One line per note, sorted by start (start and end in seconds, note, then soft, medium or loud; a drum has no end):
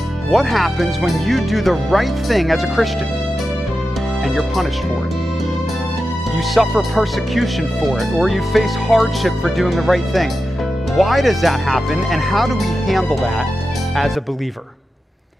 0.00 0.18 E1 medium
0.00 1.68 E3 medium
0.00 0.22 G3 loud
0.00 0.19 D4 medium
0.00 0.22 D4 loud
0.00 0.22 E4 loud
0.00 0.52 G4 medium
0.00 0.23 A4 loud
0.00 1.67 B4 loud
0.00 0.80 D5 medium
0.22 1.62 E1 medium
0.22 0.49 G3 medium
0.22 0.49 D4 medium
0.22 0.49 E4 medium
0.22 0.49 A4 medium
0.22 0.49 A5 medium
0.50 0.77 G3 medium
0.50 0.77 D4 medium
0.50 0.78 E4 medium
0.50 0.78 G4 medium
0.50 0.78 G5 loud
0.79 1.06 G3 medium
0.79 0.93 D4 medium
0.79 1.06 D4 medium
0.79 1.07 E4 medium
0.79 1.07 D5 medium
0.79 1.06 G5 medium
1.07 1.35 G3 medium
1.07 1.22 B3 medium
1.07 1.35 D4 medium
1.07 1.35 E4 medium
1.07 1.35 G4 medium
1.07 1.37 A5 medium
1.07 tambourine medium
1.36 1.64 G3 medium
1.36 1.51 A3 medium
1.36 1.64 D4 medium
1.36 1.64 E4 medium
1.36 1.64 G4 medium
1.36 1.65 D5 medium
1.65 2.48 C2 medium
1.65 2.48 C3 medium
1.65 1.93 G3 medium
1.65 1.93 C4 medium
1.65 1.93 E4 medium
1.65 1.93 B4 loud
1.65 2.23 E5 medium
1.95 2.21 G3 medium
1.95 2.22 C4 medium
1.95 2.22 E4 medium
1.95 2.22 D5 loud
2.09 2.22 D4 medium
2.23 2.50 G3 medium
2.23 2.50 C4 medium
2.23 2.37 D4 medium
2.23 2.51 E4 medium
2.23 2.51 B4 medium
2.23 tambourine medium
2.52 3.63 D2 medium
2.52 2.79 G3 medium
2.52 2.79 C4 medium
2.52 2.79 E4 medium
2.52 2.80 C5 medium
2.52 2.79 F5 medium
2.66 3.07 C4 medium
2.81 3.08 G3 medium
2.81 3.08 C4 medium
2.81 3.08 E4 medium
2.81 3.08 A4 medium
2.81 3.39 E5 loud
3.10 3.37 G3 medium
3.10 3.37 C4 medium
3.10 3.37 E4 medium
3.10 3.37 B4 medium
3.38 3.65 G3 medium
3.38 3.65 C4 medium
3.38 3.66 E4 medium
3.38 3.66 B4 loud
3.38 3.67 D5 medium
3.38 tambourine medium
3.67 3.94 B1 medium
3.67 3.94 G3 medium
3.67 3.94 C4 medium
3.67 3.94 E4 medium
3.67 3.95 G4 medium
3.67 3.96 C5 medium
3.96 4.78 C2 loud
3.96 4.79 C3 medium
3.96 4.23 G3 medium
3.96 4.23 C4 loud
3.96 4.23 C4 medium
3.96 4.23 E4 medium
3.96 4.23 D5 medium
3.96 4.50 E5 medium
4.25 4.52 G3 loud
4.25 4.52 C4 medium
4.25 4.52 E4 medium
4.25 4.52 B4 medium
4.39 4.80 D4 medium
4.54 4.80 G3 medium
4.54 4.81 C4 medium
4.54 4.81 E4 medium
4.54 4.81 B4 medium
4.54 5.10 C5 medium
4.54 tambourine medium
4.82 6.22 E2 medium
4.82 5.09 G3 medium
4.82 5.09 C4 medium
4.82 5.10 E4 medium
4.82 5.10 C5 medium
5.11 5.38 G3 medium
5.11 5.38 C4 medium
5.11 5.39 E4 medium
5.11 5.38 E4 medium
5.11 5.38 B4 medium
5.11 5.94 C5 medium
5.40 5.67 G3 medium
5.40 5.67 C4 medium
5.40 5.54 D4 medium
5.40 5.67 E4 medium
5.40 5.67 B4 medium
5.68 5.95 G3 medium
5.68 5.95 C4 medium
5.68 5.83 C4 medium
5.68 5.96 E4 medium
5.68 5.96 B4 loud
5.68 5.96 A5 medium
5.68 tambourine medium
5.97 6.24 G3 medium
5.97 6.11 B3 medium
5.97 6.24 C4 medium
5.97 6.24 E4 medium
5.97 6.25 B4 medium
5.97 7.13 B5 loud
6.26 7.09 A1 medium
6.26 7.09 A2 medium
6.26 6.53 A3 medium
6.26 6.53 C4 medium
6.26 6.54 C4 medium
6.26 6.53 E4 medium
6.26 6.53 B4 loud
6.54 6.82 A3 medium
6.54 6.82 C4 medium
6.54 6.82 E4 medium
6.54 6.82 G4 medium
6.70 6.83 D4 medium
6.84 7.11 A3 medium
6.84 6.98 C4 medium
6.84 7.11 C4 medium
6.84 7.11 E4 medium
6.84 7.11 B4 medium
6.84 tambourine medium
7.13 8.24 B1 medium
7.13 7.39 A3 medium
7.13 7.40 C4 medium
7.13 7.40 E4 medium
7.13 7.40 B4 medium
7.13 7.42 D5 medium
7.27 7.40 B3 medium
7.41 7.68 A3 medium
7.41 7.55 B3 medium
7.41 7.68 C4 medium
7.41 7.69 E4 medium
7.41 7.69 B4 medium
7.41 8.00 E5 loud
7.71 7.97 A3 medium
7.71 7.97 C4 medium
7.71 7.98 E4 medium
7.71 7.98 D5 medium
7.85 8.12 A3 medium
7.99 8.26 A3 medium
7.99 8.26 C4 medium
7.99 8.26 E4 medium
7.99 8.27 B4 medium
7.99 8.29 A5 medium
7.99 tambourine medium
8.28 8.55 G1 medium
8.28 8.55 A3 medium
8.28 8.55 C4 medium
8.28 8.55 E4 medium
8.28 8.55 G4 loud
8.28 9.44 B5 loud
8.56 9.39 A1 loud
8.56 9.39 A2 medium
8.56 8.84 A3 medium
8.56 8.84 C4 medium
8.56 8.84 E4 medium
8.56 8.84 B4 medium
8.86 9.12 A3 medium
8.86 9.12 C4 medium
8.86 9.13 E4 medium
8.86 9.13 B4 medium
9.00 9.14 D4 medium
9.14 9.41 A3 medium
9.14 9.28 C4 medium
9.14 9.41 C4 medium
9.14 9.42 E4 medium
9.14 9.42 G4 medium
9.14 tambourine medium
9.43 10.83 C2 medium
9.43 9.70 A3 medium
9.43 9.70 C4 medium
9.43 9.70 E4 medium
9.43 9.70 B4 loud
9.43 9.73 D5 medium
9.57 9.71 B3 medium
9.72 9.99 A3 medium
9.72 9.86 B3 medium
9.72 9.99 C4 medium
9.72 9.99 E4 medium
9.72 9.99 B4 medium
9.72 10.59 E5 medium
10.00 10.27 A3 medium
10.00 10.28 C4 medium
10.00 10.28 E4 medium
10.00 10.28 D5 medium
10.15 10.29 C4 medium
10.29 10.56 A3 medium
10.29 10.56 C4 medium
10.29 10.57 E4 medium
10.29 10.57 D5 medium
10.29 tambourine medium
10.58 10.85 A3 loud
10.58 10.85 C4 loud
10.58 10.86 E4 loud
10.58 10.86 B4 loud
10.87 11.70 F1 loud
10.87 11.14 A3 medium
10.87 11.14 C4 medium
10.87 11.15 C4 loud
10.87 11.14 F4 medium
10.87 11.14 C5 loud
10.87 11.14 F5 medium
11.16 11.43 A3 medium
11.16 11.43 C4 medium
11.16 11.43 F4 medium
11.16 11.43 G4 medium
11.16 11.45 G5 loud
11.30 11.44 E4 medium
11.45 11.71 A3 medium
11.45 11.72 C4 medium
11.45 11.59 D4 medium
11.45 11.72 F4 medium
11.45 11.72 B4 medium
11.45 11.74 A5 medium
11.45 tambourine medium
11.73 12.85 G1 medium
11.73 12.00 A3 loud
11.73 12.00 C4 medium
11.73 12.01 F4 medium
11.73 12.01 G4 loud
11.73 12.61 C6 loud
11.88 12.01 C4 medium
12.02 12.29 A3 medium
12.02 12.16 C4 medium
12.02 12.29 C4 medium
12.02 12.29 F4 medium
12.02 12.29 C5 medium
12.31 12.58 A3 medium
12.31 12.58 C4 medium
12.31 12.58 F4 medium
12.31 12.58 C5 medium
12.45 12.73 A3 medium
12.59 12.86 A3 medium
12.59 12.87 C4 medium
12.59 12.87 F4 medium
12.59 12.87 C5 medium
12.59 12.89 A5 medium
12.59 tambourine medium
12.88 13.15 G1 medium
12.88 13.15 A3 medium
12.88 13.15 C4 medium
12.88 13.16 F4 medium
12.88 13.16 C5 loud
12.88 13.17 B5 loud
13.17 14.00 F1 loud
13.17 13.44 A3 medium
13.17 13.44 C4 medium
13.17 13.45 C4 medium
13.17 13.44 F4 medium
13.17 13.45 C5 loud
13.17 13.45 B5 loud
13.45 13.73 A3 medium
13.45 13.73 C4 medium
13.45 13.73 F4 medium
13.45 13.73 C5 medium
13.45 13.75 A5 loud
13.61 13.74 D4 medium
13.74 14.02 A3 medium
13.74 13.89 C4 medium
13.74 14.02 C4 medium
13.74 14.02 F4 medium
13.74 14.02 C5 medium
13.74 14.04 G5 medium
13.74 tambourine medium
14.03 14.15 A1 medium
14.03 14.15 A3 medium
14.03 14.15 C4 medium
14.03 14.15 F4 medium
14.03 14.15 C5 medium
14.03 14.15 A5 medium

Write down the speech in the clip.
What happens when you do the right thing as a Christian and you're punished for it? You suffer persecution for it, or you face hardship for doing the right thing. Why does that happen, and how do we handle that as a believer?